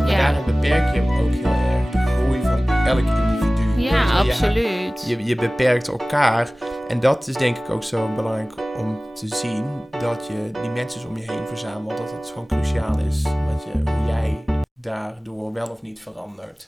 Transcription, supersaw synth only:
0, 0, Header, 1, 2, 480
1, 0, Start_track
1, 0, Key_signature, 2, "major"
1, 0, Tempo, 491803
1, 696, Time_signature, 4, 2, 24, 8
1, 14288, End_track
2, 0, Start_track
2, 0, Title_t, "Supersaw synth"
2, 0, Program_c, 0, 81
2, 0, Note_on_c, 0, 50, 83
2, 0, Note_on_c, 0, 62, 75
2, 0, Note_on_c, 0, 66, 76
2, 0, Note_on_c, 0, 71, 95
2, 658, Note_off_c, 0, 50, 0
2, 678, Note_off_c, 0, 71, 0
2, 698, Note_on_c, 0, 59, 84
2, 2578, Note_off_c, 0, 62, 0
2, 2578, Note_off_c, 0, 66, 0
2, 2598, Note_off_c, 0, 59, 0
2, 2614, Note_on_c, 0, 64, 92
2, 2615, Note_on_c, 0, 57, 83
2, 2615, Note_on_c, 0, 61, 80
2, 4516, Note_off_c, 0, 57, 0
2, 4516, Note_off_c, 0, 61, 0
2, 4516, Note_off_c, 0, 64, 0
2, 14288, End_track
0, 0, End_of_file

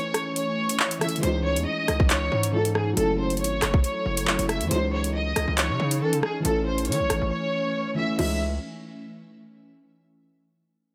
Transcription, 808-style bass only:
0, 0, Header, 1, 2, 480
1, 0, Start_track
1, 0, Key_signature, 4, "minor"
1, 0, Tempo, 434783
1, 1359, Time_signature, 4, 2, 24, 8
1, 12088, End_track
2, 0, Start_track
2, 0, Title_t, "808-style bass"
2, 0, Program_c, 0, 38
2, 1359, Note_on_c, 0, 37, 107
2, 1726, Note_on_c, 0, 40, 99
2, 1743, Note_off_c, 0, 37, 0
2, 1833, Note_off_c, 0, 40, 0
2, 2079, Note_on_c, 0, 37, 101
2, 2540, Note_off_c, 0, 37, 0
2, 2559, Note_on_c, 0, 44, 103
2, 3250, Note_off_c, 0, 44, 0
2, 3279, Note_on_c, 0, 30, 105
2, 3759, Note_on_c, 0, 32, 98
2, 3776, Note_off_c, 0, 30, 0
2, 3987, Note_off_c, 0, 32, 0
2, 3999, Note_on_c, 0, 30, 101
2, 4229, Note_off_c, 0, 30, 0
2, 4479, Note_on_c, 0, 30, 102
2, 4832, Note_off_c, 0, 30, 0
2, 4847, Note_on_c, 0, 30, 109
2, 5086, Note_on_c, 0, 42, 102
2, 5103, Note_off_c, 0, 30, 0
2, 5193, Note_off_c, 0, 42, 0
2, 5200, Note_on_c, 0, 37, 113
2, 5890, Note_off_c, 0, 37, 0
2, 5919, Note_on_c, 0, 37, 102
2, 6041, Note_off_c, 0, 37, 0
2, 6046, Note_on_c, 0, 37, 109
2, 6286, Note_on_c, 0, 49, 99
2, 6303, Note_off_c, 0, 37, 0
2, 6393, Note_off_c, 0, 49, 0
2, 6399, Note_on_c, 0, 49, 107
2, 6640, Note_on_c, 0, 52, 99
2, 6656, Note_off_c, 0, 49, 0
2, 6766, Note_on_c, 0, 49, 98
2, 6783, Note_off_c, 0, 52, 0
2, 6873, Note_off_c, 0, 49, 0
2, 7119, Note_on_c, 0, 33, 108
2, 7599, Note_on_c, 0, 52, 100
2, 7616, Note_off_c, 0, 33, 0
2, 7726, Note_on_c, 0, 33, 95
2, 7743, Note_off_c, 0, 52, 0
2, 7833, Note_off_c, 0, 33, 0
2, 7839, Note_on_c, 0, 33, 101
2, 7961, Note_off_c, 0, 33, 0
2, 7966, Note_on_c, 0, 33, 104
2, 8079, Note_off_c, 0, 33, 0
2, 9039, Note_on_c, 0, 37, 112
2, 9486, Note_off_c, 0, 37, 0
2, 12088, End_track
0, 0, End_of_file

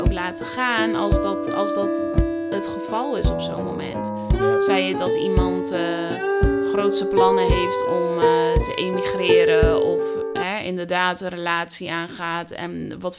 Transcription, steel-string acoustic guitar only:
0, 0, Header, 1, 2, 480
1, 0, Start_track
1, 0, Tempo, 707547
1, 45, Time_signature, 12, 3, 24, 8
1, 7078, End_track
2, 0, Start_track
2, 0, Title_t, "Steel-string acoustic guitar"
2, 0, Program_c, 0, 25
2, 27, Note_on_c, 0, 40, 75
2, 30, Note_on_c, 0, 64, 58
2, 278, Note_on_c, 0, 71, 61
2, 467, Note_off_c, 0, 40, 0
2, 524, Note_off_c, 0, 64, 0
2, 527, Note_on_c, 0, 64, 54
2, 750, Note_on_c, 0, 40, 69
2, 758, Note_on_c, 0, 62, 53
2, 995, Note_off_c, 0, 71, 0
2, 998, Note_on_c, 0, 74, 58
2, 1188, Note_off_c, 0, 40, 0
2, 1233, Note_off_c, 0, 64, 0
2, 1236, Note_on_c, 0, 64, 50
2, 1451, Note_on_c, 0, 40, 66
2, 1458, Note_off_c, 0, 64, 0
2, 1461, Note_on_c, 0, 64, 55
2, 1705, Note_off_c, 0, 74, 0
2, 1708, Note_on_c, 0, 71, 56
2, 1898, Note_off_c, 0, 40, 0
2, 1952, Note_off_c, 0, 64, 0
2, 1955, Note_on_c, 0, 64, 54
2, 2201, Note_on_c, 0, 40, 58
2, 2420, Note_off_c, 0, 40, 0
2, 2423, Note_on_c, 0, 42, 57
2, 2670, Note_off_c, 0, 42, 0
2, 2673, Note_on_c, 0, 44, 64
2, 2885, Note_off_c, 0, 71, 0
2, 2890, Note_off_c, 0, 62, 0
2, 2917, Note_off_c, 0, 44, 0
2, 2918, Note_on_c, 0, 45, 68
2, 2938, Note_off_c, 0, 64, 0
2, 2940, Note_on_c, 0, 67, 87
2, 3169, Note_on_c, 0, 61, 46
2, 3239, Note_off_c, 0, 67, 0
2, 3239, Note_on_c, 0, 66, 87
2, 3346, Note_off_c, 0, 66, 0
2, 3349, Note_on_c, 0, 68, 68
2, 3352, Note_off_c, 0, 45, 0
2, 3399, Note_off_c, 0, 68, 0
2, 3433, Note_on_c, 0, 69, 93
2, 3641, Note_on_c, 0, 45, 69
2, 3644, Note_off_c, 0, 61, 0
2, 3646, Note_on_c, 0, 61, 46
2, 3891, Note_on_c, 0, 64, 46
2, 4073, Note_off_c, 0, 45, 0
2, 4137, Note_off_c, 0, 64, 0
2, 4140, Note_on_c, 0, 66, 95
2, 4214, Note_off_c, 0, 66, 0
2, 4214, Note_on_c, 0, 67, 95
2, 4349, Note_on_c, 0, 45, 66
2, 4358, Note_off_c, 0, 61, 0
2, 4361, Note_on_c, 0, 61, 44
2, 4598, Note_off_c, 0, 61, 0
2, 4606, Note_on_c, 0, 61, 47
2, 4618, Note_off_c, 0, 69, 0
2, 4788, Note_off_c, 0, 45, 0
2, 4864, Note_on_c, 0, 70, 90
2, 5070, Note_on_c, 0, 45, 71
2, 5090, Note_off_c, 0, 70, 0
2, 5093, Note_on_c, 0, 71, 109
2, 5331, Note_off_c, 0, 67, 0
2, 5334, Note_on_c, 0, 64, 46
2, 5509, Note_off_c, 0, 45, 0
2, 5569, Note_off_c, 0, 71, 0
2, 5576, Note_on_c, 0, 70, 104
2, 5777, Note_off_c, 0, 61, 0
2, 5807, Note_on_c, 0, 45, 73
2, 5810, Note_off_c, 0, 70, 0
2, 5833, Note_on_c, 0, 71, 98
2, 6055, Note_off_c, 0, 64, 0
2, 6058, Note_on_c, 0, 67, 46
2, 6239, Note_off_c, 0, 45, 0
2, 6299, Note_off_c, 0, 71, 0
2, 6302, Note_on_c, 0, 69, 95
2, 6528, Note_on_c, 0, 45, 72
2, 6531, Note_on_c, 0, 61, 47
2, 6765, Note_off_c, 0, 67, 0
2, 6773, Note_on_c, 0, 67, 43
2, 6961, Note_off_c, 0, 45, 0
2, 7011, Note_off_c, 0, 67, 0
2, 7022, Note_on_c, 0, 67, 83
2, 7078, Note_off_c, 0, 61, 0
2, 7078, Note_off_c, 0, 67, 0
2, 7078, Note_off_c, 0, 69, 0
2, 7078, End_track
0, 0, End_of_file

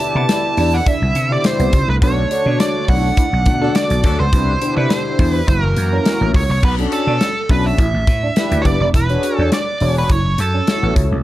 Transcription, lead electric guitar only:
0, 0, Header, 1, 2, 480
1, 0, Start_track
1, 0, Tempo, 576923
1, 1680, Time_signature, 4, 2, 24, 8
1, 9345, End_track
2, 0, Start_track
2, 0, Title_t, "Lead electric guitar"
2, 0, Program_c, 0, 29
2, 0, Note_on_c, 0, 81, 114
2, 131, Note_off_c, 0, 81, 0
2, 141, Note_on_c, 0, 81, 109
2, 616, Note_on_c, 0, 78, 89
2, 628, Note_off_c, 0, 81, 0
2, 730, Note_off_c, 0, 78, 0
2, 730, Note_on_c, 0, 76, 102
2, 1100, Note_on_c, 0, 74, 91
2, 1103, Note_off_c, 0, 76, 0
2, 1214, Note_off_c, 0, 74, 0
2, 1214, Note_on_c, 0, 72, 86
2, 1575, Note_off_c, 0, 72, 0
2, 1579, Note_on_c, 0, 71, 87
2, 1620, Note_off_c, 0, 71, 0
2, 1691, Note_on_c, 0, 73, 103
2, 2161, Note_off_c, 0, 73, 0
2, 2164, Note_on_c, 0, 74, 89
2, 2385, Note_off_c, 0, 74, 0
2, 2405, Note_on_c, 0, 78, 83
2, 3125, Note_on_c, 0, 74, 87
2, 3144, Note_off_c, 0, 78, 0
2, 3464, Note_off_c, 0, 74, 0
2, 3493, Note_on_c, 0, 72, 96
2, 3936, Note_off_c, 0, 72, 0
2, 3970, Note_on_c, 0, 71, 78
2, 4078, Note_off_c, 0, 71, 0
2, 4081, Note_on_c, 0, 72, 79
2, 4439, Note_off_c, 0, 72, 0
2, 4439, Note_on_c, 0, 71, 79
2, 4561, Note_off_c, 0, 71, 0
2, 4565, Note_on_c, 0, 70, 76
2, 5249, Note_off_c, 0, 70, 0
2, 5290, Note_on_c, 0, 73, 95
2, 5408, Note_off_c, 0, 73, 0
2, 5418, Note_on_c, 0, 73, 87
2, 5525, Note_off_c, 0, 73, 0
2, 5528, Note_on_c, 0, 71, 98
2, 5592, Note_off_c, 0, 71, 0
2, 5763, Note_on_c, 0, 69, 102
2, 6247, Note_on_c, 0, 71, 79
2, 6255, Note_off_c, 0, 69, 0
2, 6374, Note_off_c, 0, 71, 0
2, 6375, Note_on_c, 0, 76, 96
2, 7170, Note_on_c, 0, 73, 69
2, 7199, Note_off_c, 0, 73, 0
2, 7199, Note_off_c, 0, 76, 0
2, 7206, Note_on_c, 0, 74, 100
2, 7326, Note_off_c, 0, 74, 0
2, 7336, Note_on_c, 0, 74, 90
2, 7378, Note_off_c, 0, 74, 0
2, 7453, Note_on_c, 0, 71, 93
2, 7794, Note_off_c, 0, 71, 0
2, 7794, Note_on_c, 0, 69, 93
2, 7893, Note_off_c, 0, 69, 0
2, 7933, Note_on_c, 0, 74, 89
2, 8268, Note_off_c, 0, 74, 0
2, 8306, Note_on_c, 0, 71, 74
2, 8415, Note_off_c, 0, 71, 0
2, 8415, Note_on_c, 0, 73, 85
2, 8654, Note_off_c, 0, 73, 0
2, 8654, Note_on_c, 0, 69, 77
2, 9094, Note_off_c, 0, 69, 0
2, 9345, End_track
0, 0, End_of_file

